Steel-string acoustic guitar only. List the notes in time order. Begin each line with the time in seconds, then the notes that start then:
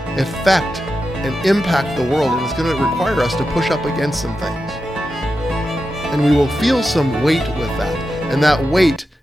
Already playing: A2
0.06 E3 A3 C#4 E4
0.33 E2
0.60 E3 A3 C#4 E4
0.88 A2
1.14 E3 A3 C#4 E4
1.42 E2
1.69 E3 A3 C#4 E4
1.97 E2
2.23 E3 G#3 B3 E4
2.51 B2
2.78 E3 G#3 B3 E4
3.05 A2
3.32 E3 A3 C#4 E4
3.60 E2
3.87 E3 A3 C#4 E4
4.15 A2
4.42 E3 A3 C#4 E4
4.69 E2
4.95 E3 A3 C#4 E4
5.23 A2
5.49 E3 A3 C#4 E4
5.77 E2
6.03 E3 A3 C#4 E4
6.31 D3
6.57 D3 A3 D4 F#4
6.86 A2
7.12 D3 A3 D4 F#4
7.41 A2
7.67 E3 A3 C#4 E4
7.95 E2
8.21 E3 A3 C#4 E4
8.49 A2
8.75 E3 A3 C#4 E4